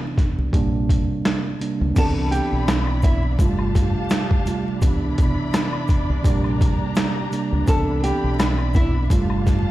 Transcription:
Already playing: C3 E3 B3 D4
0.18 kick, snare, closed hi-hat
0.38 C2
0.52 A#1 C3 G3 A#3 D4, kick, closed hi-hat
0.89 kick, closed hi-hat
1.25 cross-stick, snare, closed hi-hat
1.59 C3 G3 A#3 D4, closed hi-hat
1.81 C#2
1.95 C2 E3 B3 C4 D4 E4 D5 A5 B5, kick, closed hi-hat, crash, shaker
1.99 A4
2.31 G4 G5, closed hi-hat, shaker
2.53 B1
2.68 cross-stick, snare, closed hi-hat, high woodblock, shaker
2.87 high woodblock
3.02 E4 E5, kick, closed hi-hat, shaker
3.38 G1 C3 G3 A3 F4 G4 F5 A5, kick, closed hi-hat, shaker
3.59 high woodblock
3.75 kick, snare, closed hi-hat, shaker
4.10 cross-stick, snare, closed hi-hat, shaker
4.31 kick
4.45 C3 G3 A3 F4, closed hi-hat, shaker
4.79 C2 C3 E3 B3 E4 D5 B5, kick, closed hi-hat, shaker
4.84 D4
5.18 B1, kick, closed hi-hat, shaker
5.54 cross-stick, snare, closed hi-hat, high woodblock, shaker
5.73 high woodblock
5.88 kick, closed hi-hat, shaker
6.10 C2
6.24 A#1 C3 G3 A#3 D4 G4 A#5, kick, closed hi-hat, shaker
6.44 high woodblock
6.61 kick, closed hi-hat, shaker
6.95 cross-stick, snare, closed hi-hat, shaker
7.30 C3 G3 A#3 D4, closed hi-hat, shaker
7.52 C#2
7.66 C2 E3 B3 C4 D4 E4 A4 D5 A5 B5, kick, closed hi-hat, shaker
8.03 G4 G5, closed hi-hat, shaker
8.24 B1
8.39 cross-stick, snare, closed hi-hat, high woodblock, shaker
8.58 high woodblock
8.73 E4 E5, kick, closed hi-hat, shaker
9.10 G1 C3 G3 A3 F4 G4 F5 A5, kick, closed hi-hat, shaker
9.30 high woodblock
9.47 kick, snare, closed hi-hat, shaker

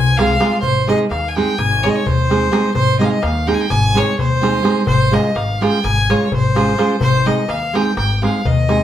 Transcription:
Already playing: C2 G#5
0.17 G#3 C4 F4 G#4 F5, darbuka tek
0.40 G#3 C4 F4 G#4, darbuka tek
0.60 G#1 C5, darbuka dum
0.87 G#3 C4 D#4 G#4 D#5, darbuka tek
1.00 darbuka tek
1.10 D#2 F5, darbuka tek
1.28 G#5
1.35 G#3 C4 D#4 G#4 G5, darbuka tek
1.58 G#1 G#5, darbuka tek, darbuka dum
1.72 darbuka tek
1.83 G#3 C4 D#4 G#4 C#5, darbuka tek
1.89 D#5
1.95 C#5
2.06 D#2 C5, darbuka dum
2.19 darbuka tek
2.30 G#3 C4 D#4 G#4, darbuka tek
2.52 G#3 C4 D#4 G#4, darbuka tek
2.64 darbuka tek
2.74 G#1 C5, darbuka dum
2.99 G#3 C4 D#4 G#4 D#5, darbuka tek
3.05 F5
3.10 D#5, darbuka tek
3.22 D#2 F5, darbuka tek
3.47 G#3 C4 D#4 G#4 G5, darbuka tek
3.54 G#5
3.60 G5
3.70 G#1 G#5, darbuka tek, darbuka dum
3.84 darbuka tek
3.94 G#3 C4 D#4 G#4 C#5, darbuka tek
4.19 D#2 C5, darbuka dum
4.31 darbuka tek
4.41 G#3 C4 D#4 G#4, darbuka tek
4.63 G#3 C4 D#4 G#4, darbuka tek
4.77 darbuka tek
4.87 G#1 C5, darbuka dum
5.11 G#3 C#4 F4 G#4 D#5, darbuka tek
5.25 darbuka tek
5.35 G#1 F5, darbuka tek
5.61 G#3 C#4 F4 G#4 G5, darbuka tek
5.84 G#1 G#5, darbuka tek, darbuka dum
5.98 darbuka tek
6.09 G#3 C#4 F4 G#4 C#5, darbuka tek
6.32 G#1 C5, darbuka dum
6.44 darbuka tek
6.55 G#3 C#4 F4 G#4, darbuka tek
6.78 G#3 C#4 F4 G#4, darbuka tek
6.90 darbuka tek
7.00 G#1 C5, darbuka dum
7.14 darbuka tek
7.25 G#3 C4 D#4 G#4 D#5, darbuka tek
7.38 darbuka tek
7.48 D#2 F5, darbuka tek
7.63 darbuka tek
7.73 G#3 C4 D#4 G#4 G5, darbuka tek
7.97 G#1 G5, darbuka tek
8.11 darbuka tek
8.22 G#3 C4 D#4 G#4 F5, darbuka tek
8.45 D#2 D#5, darbuka dum
8.57 darbuka tek
8.68 G#3 C4 D#4 G#4, darbuka tek
8.80 darbuka tek

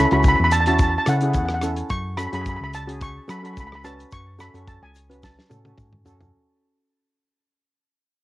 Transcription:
0.05 B5
0.11 C#2 C#4 E4 F#4 B5, closed hi-hat
0.20 B5, shaker
0.24 kick, closed hi-hat
0.28 B5
0.36 E2 B5
0.44 B5
0.51 A5, closed hi-hat, shaker
0.60 A5
0.66 C#4 E4 F#4 A5, closed hi-hat, shaker
0.74 A5
0.79 A5, kick, closed hi-hat, shaker
0.90 A5
0.98 A5
1.06 C#3 C#4 E4 A4 F#5, cross-stick, closed hi-hat, shaker
1.17 F#5
1.21 C#4 E4 G#4 F#5, closed hi-hat
1.31 F#5, closed hi-hat, shaker
1.35 E2 F#5, kick
1.45 F#5, cross-stick
1.54 F#5
1.62 C#4 E4 A4, cross-stick, closed hi-hat, shaker
1.76 closed hi-hat, shaker
1.90 F#2 C#6, kick, closed hi-hat, shaker
2.17 C#4 F#4 A4 B5, cross-stick, closed hi-hat, shaker
2.27 B5
2.32 F#2 C#4 F#4 G#4 B5, closed hi-hat
2.41 B5, shaker
2.46 B5, kick, closed hi-hat
2.56 B5
2.61 C#2 B5
2.73 A5, closed hi-hat, shaker
2.87 C#4 F#4 G#4, closed hi-hat, shaker
3.01 C#6, kick, closed hi-hat, shaker
3.28 F#3 C#4 F#4 A4 B5, cross-stick, closed hi-hat, shaker
3.38 B5
3.43 C#4 F#4 A4 B5, closed hi-hat
3.53 C#2 B5, kick, shaker
3.57 B5, closed hi-hat
3.67 B5
3.72 B5, cross-stick
3.84 C#4 F#4 B4 A5, cross-stick, closed hi-hat, shaker
3.99 closed hi-hat, shaker
4.11 F#2 C#6, kick, closed hi-hat, shaker
4.39 C#4 F#4 A4 B5, cross-stick, closed hi-hat, shaker
4.54 F#2 C#4 F#4 A4, closed hi-hat, shaker
4.68 A5, kick, closed hi-hat, shaker
4.82 C#2 G#5
4.95 closed hi-hat, shaker
5.09 C#4 F#4 B4, closed hi-hat, shaker
5.23 A5, kick, snare, shaker
5.39 snare
5.50 A2 C#4 F#4 A4, high tom, shaker
5.65 C#4 F#4 A4, high tom, shaker
5.78 G#2, kick, mid tom, shaker
5.93 mid tom
6.05 F#2 C#4 F#4 A4, floor tom, shaker
6.21 floor tom, shaker

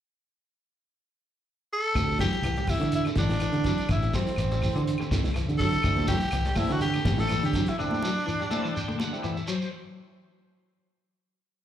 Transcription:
1.73 A4
1.95 D2 D3 A3 C4 G4, muted clean electric guitar stroke, kick, closed hi-hat, claves, shekere
2.08 A3 C4 G4, shekere
2.19 E3 F#3 A3 C4 G4, kick, snare, closed hi-hat, shekere
2.32 muted fingered electric bass stroke, closed hi-hat, shekere
2.42 C2 E3, closed hi-hat, claves, shekere
2.56 G3 A3 C4 G4, closed hi-hat, shekere
2.67 E3 A3 C4 E4 G4, kick, open hi-hat, claves, shekere
2.80 D3 E3, snare, closed hi-hat
2.84 shekere
2.92 E4, closed hi-hat, shekere
3.05 D3 A3 C4 G4, closed hi-hat, claves, shekere
3.16 A1 D3 E3 A3 C4 D4 G4, kick, snare, closed hi-hat, shekere
3.29 snare, closed hi-hat, shekere
3.40 E3, closed hi-hat, claves, shekere
3.52 D3 A3 C4 G4, closed hi-hat, shekere
3.64 E3 F#3 A3 C4 G4, kick, snare, closed hi-hat, shekere
3.78 closed hi-hat, shekere
3.89 A1 D3 E4, kick, closed hi-hat, claves, shekere
4.02 A3 C4 G4, closed hi-hat, shekere
4.13 E3 F#3 A3 C4 G4, kick, snare, closed hi-hat, shekere
4.27 snare, closed hi-hat, shekere
4.36 A1 E3, closed hi-hat, claves, shekere
4.51 G3 A3 G4, closed hi-hat, shekere
4.62 E3 A3 C4 G4, kick, open hi-hat, claves, shekere
4.76 D3 E3, closed hi-hat, shekere
4.87 closed hi-hat, shekere
4.98 D3 A3 C4 G4, muted fingered electric bass stroke, closed hi-hat, claves, shekere
5.11 C2 D3 E3 A3 C4 G4, kick, snare, closed hi-hat, shekere
5.24 snare, closed hi-hat, shekere
5.34 E3, snare, closed hi-hat, claves, shekere
5.49 D3 A3 C4 G4, closed hi-hat, shekere
5.58 E3 F#3 A3 C4 G4 A4, kick, open hi-hat, shekere
5.74 closed hi-hat, shekere
5.83 D2 D3 G3 A3 C4 E4, kick, closed hi-hat, claves, shekere
5.97 A3 C4 G4, high conga, shekere
6.07 E3 F#3 A3 C4 G4, kick, snare, closed hi-hat, high conga, shekere
6.21 muted fingered electric bass stroke, closed hi-hat, shekere
6.31 C2 E3, closed hi-hat, claves, shekere
6.45 G3 A3 C4 G4, snare, closed hi-hat, shekere
6.55 E3 G3 A3 C4 E4 G4, kick, snare, open hi-hat, high conga, claves, shekere
6.69 D3 E3 F#4, snare, closed hi-hat, shekere
6.80 G4, snare, closed hi-hat, shekere
6.94 D3 A3 C4 G4, closed hi-hat, claves, shekere
7.05 A1 D3 E3 A3 C4 G4, kick, snare, closed hi-hat, high conga, shekere
7.18 G3 A3 C4 E4 A4, snare, closed hi-hat, shekere
7.29 E3, closed hi-hat, high conga, claves, shekere
7.43 D3 A3 C4 G4, snare, closed hi-hat, shekere
7.53 E3 F#3 A3 C4, kick, snare, closed hi-hat, shekere
7.66 E4, snare, closed hi-hat, shekere
7.79 D3 G3 A3 C4 D4 E4, shekere
7.91 high conga, shekere
8.02 F#3, high conga, shekere
8.18 shekere
8.26 E3, shekere
8.40 G3, shekere
8.50 G3 A3 C4 E4 A5, high conga, shekere
8.64 E3, shekere
8.75 G5, shekere
8.88 D3, high conga, shekere
8.99 D3 F#5, high conga, shekere
9.12 G3 A3 C4 E4, shekere
9.23 E3 E5, shekere
9.37 shekere
9.48 F#3 C5, shekere
9.62 shekere

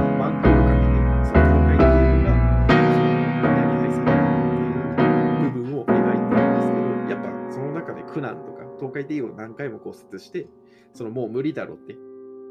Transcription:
Already playing: C#3 E3 G#3 B3 C#4 D#4
0.43 B1 C#3 E3 G#3 B3 D#4
1.34 D#2 C#3 G#3 B3 E4 F#4
1.79 C2 C3 E3 G3 B3 E4
2.26 A#1
2.69 B2 D#3 F#3 A#3 D#4
3.43 B2 D#3 F#3 A#3 C#4
4.06 B2 D#3 F#3 A#3 C#4
4.98 B2 D#3 F#3 A#3 D#4
5.88 B2 F#3 G#3 A#3 C#4
6.31 B2 F#3 G#3
6.35 A#3 C#4

